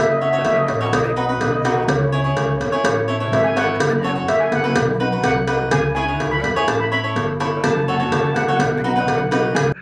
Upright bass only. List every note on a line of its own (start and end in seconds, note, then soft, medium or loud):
0.00 0.41 F#1 medium
0.45 0.66 F#1 medium
0.69 0.91 A1 medium
0.93 1.37 B1 medium
1.41 1.85 B1 medium
1.88 2.32 C#2 medium
2.36 2.58 C#2 medium
2.60 2.82 E2 medium
2.84 3.28 A1 loud
3.32 3.76 G#1 medium
3.80 4.24 F#1 medium
4.28 4.50 F#1 medium
4.51 4.73 F#1 medium
4.76 5.20 B1 medium
5.23 5.68 C2 medium
5.71 6.16 C#2 medium
6.20 6.42 C#2 medium
6.43 6.65 E2 medium
6.68 7.12 A1 loud
7.15 7.60 G1 medium
7.64 8.08 F#1 medium
8.12 8.34 F#1 medium
8.36 8.57 F#1 medium
8.59 9.04 B1 loud
9.07 9.51 B1 medium
9.55 9.72 C#2 medium